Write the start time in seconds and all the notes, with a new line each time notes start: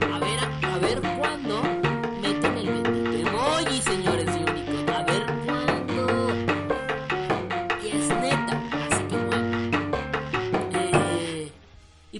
Already playing: G2
0.01 D3 D4 D5, high bongo, high conga, high timbale, short guiro, claves
0.22 D2 C4 C5 C6, high bongo, high conga, short guiro
0.42 high bongo, high conga, high timbale, long guiro
0.61 F#3 F#4 F#5, high conga, high timbale, claves
0.82 G1, high bongo, low bongo, high conga, low timbale, short guiro
1.03 F3 F4 F5, high bongo, high conga, high timbale, short guiro
1.23 high bongo, high conga, high timbale, long guiro, claves
1.43 D3 D4 D5, high conga
1.63 F3 F4 F5, high bongo, high conga, high timbale, short guiro
1.83 D#2 A#3 A#4 A#5, low conga, high timbale, short guiro, claves
2.03 high bongo, high conga, long guiro
2.24 D3 D4 D5, high conga, high timbale
2.43 G2, high bongo, low bongo, high conga, high timbale, low timbale, short guiro, claves
2.64 A#2 A#3 A#4, high conga, short guiro
2.84 A#2 A#3 A#4, high bongo, high conga, high timbale, long guiro
3.04 high bongo, high conga, high timbale
3.24 D3 D4 D5, high bongo, high conga, high timbale, short guiro, claves
3.45 D2 C4 C5 C6, high bongo, high conga, short guiro
3.65 high bongo, high conga, high timbale, long guiro
3.85 F#3 F#4 F#5, high conga, high timbale, claves
4.05 G1, high bongo, low bongo, high conga, low timbale, short guiro
4.26 F3 F4 F5, high bongo, high conga, high timbale, short guiro
4.46 high bongo, high conga, high timbale, long guiro, claves
4.67 D3 D4 D5, high conga
4.87 F3 F4 F5, high bongo, high conga, high timbale, short guiro
5.07 D#2 A#3 A#4 A#5, low conga, high timbale, short guiro, claves
5.27 high bongo, high conga, low conga, long guiro
5.47 D3 D4 D5, high conga, high timbale
5.68 G2, high bongo, low bongo, high conga, high timbale, low timbale, short guiro, claves
5.88 A#2 A#3 A#4, high conga, short guiro
6.08 A#2 A#3 A#4, high bongo, high conga, high timbale, long guiro
6.29 high bongo, high conga, high timbale
6.48 D3 D4 D5, high bongo, high conga, high timbale, short guiro, claves
6.69 D2 C4 C5 C6, high bongo, high conga, short guiro
6.89 high bongo, high conga, high timbale, long guiro
7.09 F#3 F#4 F#5, high conga, high timbale, claves
7.29 G1, high bongo, low bongo, high conga, low timbale, short guiro
7.50 F3 F4 F5, high bongo, high timbale, short guiro
7.70 high bongo, high conga, high timbale, long guiro, claves
7.91 D3 D4 D5, high conga
8.10 F3 F4 F5, high bongo, high conga, high timbale, short guiro
8.30 D#2 A#3 A#4 A#5, low conga, high timbale, short guiro, claves
8.51 high bongo, high conga, low conga, long guiro
8.71 D3 D4 D5, high conga, high timbale
8.91 G2, high bongo, low bongo, high conga, high timbale, low timbale, short guiro, claves
9.11 A#2 A#3 A#4, high conga, short guiro
9.32 A#2 A#3 A#4, high bongo, high conga, high timbale, long guiro
9.52 high bongo, high conga, high timbale
9.72 D3 D4 D5, high bongo, high conga, high timbale, short guiro, claves
9.92 D2 C4 C5 C6, high bongo, high conga, short guiro
10.13 high bongo, high conga, high timbale, long guiro
10.33 A1 F#3 F#4 F#5, high conga, high timbale, claves
10.52 G1, high bongo, low bongo, high conga, low timbale, short guiro
10.73 F3 F4 F5, high bongo, high conga, high timbale, short guiro
10.93 G1 G3 D4 F4 G4 A#4 D5, low bongo, low conga, low timbale, long guiro, claves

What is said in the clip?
A ver, a, ver cuándo meten el bendito emoji, señores de Unicode. A ver cuándo. Y es neta. Así que bueno. Eh, y